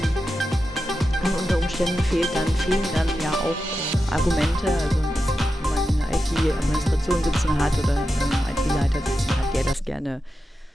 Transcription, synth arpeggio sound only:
\new Staff \with { instrumentName = "Synth arpeggio sound" } { \time 4/4 \key g \minor \tempo 4 = 123 g''16 g'16 r16 g''16 g'16 r16 g''16 g'16 r16 g''16 g'16 r16 g''16 g'16 r16 g''16 | g'16 r16 g''16 g'16 r16 g''16 g'16 r16 g''16 g'16 r16 d''16 r4 | g'16 r16 c''16 g'16 r16 c''16 g'16 r16 c''16 g'16 r16 c''16 g'16 r16 c''16 g'16 | r16 c''16 g'16 r16 c''16 g'16 r16 c''16 g'16 r16 c''16 g'16 r16 c''16 g'16 r16 |
c''16 g'16 r16 c''16 g'16 r16 c''16 g'16 r16 c''16 g'16 r16 c''16 g'16 r16 c''16 | }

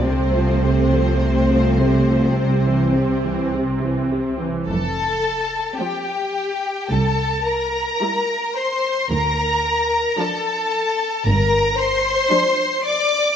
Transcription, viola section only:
\new Staff \with { instrumentName = "Viola section" } { \clef bass \time 4/4 \key f \major \tempo 4 = 54 << { a2 c'2 | r4 c'4 r4 e'4 | r4 d'4 r4 d'4 | } \\ { c16 f16 c16 f16 c16 f16 c16 f16 c16 e16 c16 e16 c16 e16 c16 e16 | r4 f8. r4 r16 g8. r16 | r4 f8. r4 r16 f8. r16 | } >> }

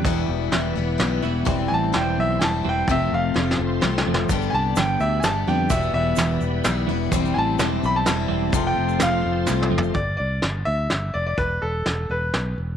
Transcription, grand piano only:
\new Staff \with { instrumentName = "Grand piano" } { \time 3/4 \key g \mixolydian \tempo 4 = 127 <b' g''>8 r2 r8 | r8 <aes'' a''>8 g''8 e''8 <aes'' a''>8 g''8 | e''8 f''4 r4. | r8 <aes'' a''>8 g''8 e''8 <aes'' a''>8 g''8 |
e''8 e''4 r4. | r8 <aes'' a''>4 b''16 a''4~ a''16~ | a''16 g''8. f''2 | d''8 d''4 e''4 d''16 d''16 |
b'8 a'4 b'4 r8 | }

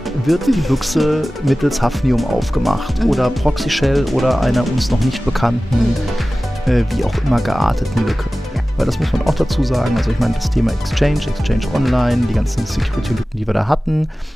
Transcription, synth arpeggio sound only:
\new Staff \with { instrumentName = "Synth arpeggio sound" } { \time 4/4 \key g \major \tempo 4 = 127 a'16 b16 b16 g'16 b16 b'16 b16 b16 b'16 b16 b16 a'16 b16 fis'16 b16 b16 | b'16 d'16 d'16 a'16 d'16 b'16 d'16 d'16 b'16 d'16 d'16 b'16 d'16 a'16 d'16 d'16 | g'16 g16 g16 fis'16 g16 a'16 g16 g16 b'16 g16 g16 d''16 r4 | fis''16 b'16 b'16 e''16 b'16 fis''16 b'16 b'16 fis''16 b'16 b'16 fis''16 b'16 e''16 b'16 b'16 |
a''16 b'16 b'16 g''16 b'16 b''16 b'16 b'16 b''16 b'16 b'16 a''16 b'16 fis''16 b'16 b'16 | b''16 d''16 d''16 a''16 d''16 b''16 d''16 d''16 b''16 d''16 d''16 b''16 d''16 a''16 d''16 d''16 | g''16 g'16 g'16 fis''16 g'16 a''16 g'16 g'16 b''16 g'16 g'16 d'''16 g'16 d'''16 g'16 g'16 | }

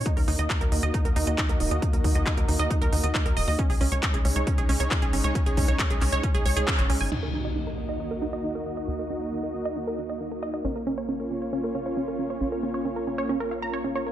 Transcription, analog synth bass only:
\new Staff \with { instrumentName = "Analog synth bass" } { \clef bass \time 4/4 \key ees \minor \tempo 4 = 136 r16 ees,16 ees,16 ees,16 r16 ees,16 ees,16 ees,16 r16 ees,16 ees,16 ees,16 r16 ees,16 ees,,16 ees,16 | r16 ees,16 ees,16 ees,16 r16 ees,16 ees,16 ees,16 r16 ees,16 ees,16 ees,16 r16 ees,16 ees,,16 ees,16 | r16 des,16 des,16 des,16 r16 des,16 des,16 des,16 r16 des,16 des,16 des,16 r16 des,16 aes,,16 des,16 | r16 des,16 des,16 des,16 r16 des,16 des,16 des,16 r16 des,16 des,16 des,16 r16 aes,,16 des,16 aes,,16 |
ees,1 | ees,1 | bes,,1 | bes,,1 | }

